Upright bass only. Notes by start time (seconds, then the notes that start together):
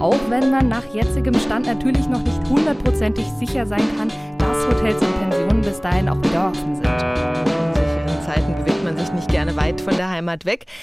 0.61 B1
1.02 C#2
1.95 E2
2.25 E2
2.86 D2
3.17 A1
3.48 A1
4.40 D2
5.50 B1
5.92 C#2
6.84 E2
7.15 E2
7.76 D2
8.37 B1
9.29 D2